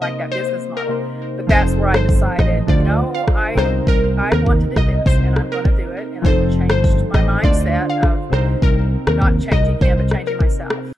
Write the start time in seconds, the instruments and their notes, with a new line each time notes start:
Already playing: synth keys C3 A#3 D#4 C5
0.02 synth pluck D#5
0.32 synth pluck C5
0.77 synth pluck A#4
0.89 synth keys C3 A#3 D#4 C5
1.47 fingered electric bass F1, synth keys F3 C4 D#4, synth pluck C5, kick
1.52 synth keys A4
1.94 fingered electric bass G1, synth pluck C5, cross-stick
2.09 kick
2.39 fingered electric bass A1, synth pluck D#5, kick, cross-stick
2.67 fingered electric bass D2, synth keys D3 D4 F4 C5, synth pluck D5, kick
3.14 synth pluck F5
3.28 kick, cross-stick
3.55 fingered electric bass C2, synth keys C3 C4 D4, synth pluck C5, cross-stick
3.60 synth keys A#4
3.65 synth keys D#4
3.87 fingered electric bass C2, synth pluck A#4, kick
4.32 fingered electric bass D#2, synth pluck A#4, cross-stick
4.46 kick
4.76 fingered electric bass C2, synth pluck D#5, kick, cross-stick
5.06 fingered electric bass C2, synth pluck C5, kick
5.36 cross-stick
5.52 synth pluck A#4
5.65 kick
6.22 fingered electric bass F1, synth keys F3 C4 D#4, synth pluck C5, kick
6.27 synth keys A4
6.70 fingered electric bass G1, synth pluck C5, cross-stick
6.84 kick
7.14 fingered electric bass A1, synth pluck D#5, kick, cross-stick
7.42 fingered electric bass D2, synth keys D3 D4 F4 C5, synth pluck D5, kick
7.90 synth pluck F5
8.03 kick, cross-stick
8.30 fingered electric bass C2, synth keys C3 C4 D#4, synth pluck C5, cross-stick
8.35 synth keys A#4
8.62 fingered electric bass C2, synth pluck A#4, kick
9.07 fingered electric bass D#2, synth pluck A#4, cross-stick
9.22 kick
9.52 fingered electric bass C2, synth pluck D#5, kick, cross-stick
9.81 fingered electric bass C2, synth pluck C5, kick
10.11 cross-stick
10.27 synth pluck A#4
10.40 kick
10.70 cross-stick